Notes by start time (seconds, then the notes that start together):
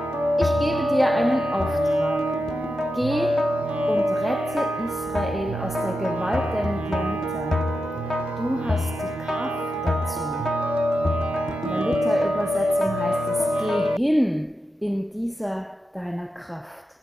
Already playing: D#2 A#2 D#3 E4 G#4 A#4
0.13 D4
0.41 D#4, tabla na, tabla ge
0.52 A#2
0.65 D#4
0.73 D4
1.01 tabla na
1.13 D#3
1.31 D#4
1.60 D4, tabla tin, tabla ge
1.75 D#3
1.91 D#4
2.19 D#4, tabla te
2.34 tabla te
2.38 D#2
2.48 B3, tabla ke
2.64 tabla te
2.79 D#4, tabla na
3.00 A#2
3.10 D4
3.38 D#4, tabla na
3.61 D#3
3.69 D4
3.97 D#4, tabla tin
4.22 D#3
4.27 G4, tabla na
4.57 G#4, tabla na
4.79 B4
4.83 D#2 A#4
5.15 tabla na, tabla ge
5.47 A#2
5.75 E4, tabla na
6.04 D#3 G#4, tabla na
6.33 G4, tabla na, tabla ge
6.63 G4, tabla ge
6.71 D#3
6.92 G#4, tabla na, tabla ge
7.23 A#4, tabla te
7.32 D#2
7.51 B4, tabla na, tabla ge
7.61 B4
7.68 B4
7.75 B4
7.83 B4
7.90 B4
7.95 A#2 B4
8.06 B4
8.10 B4, tabla na
8.20 B4
8.27 B4
8.54 D#3
8.69 tabla tin, tabla ge
8.99 tabla na
9.16 D#3
9.28 G4, tabla na
9.44 G#4
9.58 A#4
9.73 D#2 G#4
9.87 A#4, tabla na, tabla ge
10.02 B4
10.16 A#4, tabla te
10.33 B4
10.38 A#2
10.46 D#5, tabla na
10.62 D5
10.77 D#5
10.92 E5
11.00 D#3
11.05 D#5, tabla tin, tabla ge
11.21 G5
11.34 G#5, tabla na
11.48 E5, tabla ke
11.62 D#3 D#5, tabla te
11.78 D5, tabla te
11.93 E5, tabla ke
12.08 D#5, tabla te
12.22 D#2, tabla na
12.40 D5
12.55 E5
12.70 D#5
12.81 A#2 D5, tabla na
12.98 D#5
13.12 D5
13.27 B4
13.40 D#5, tabla tin
13.46 D#3
13.53 D5 D#5
13.69 A#4, tabla na
13.85 B4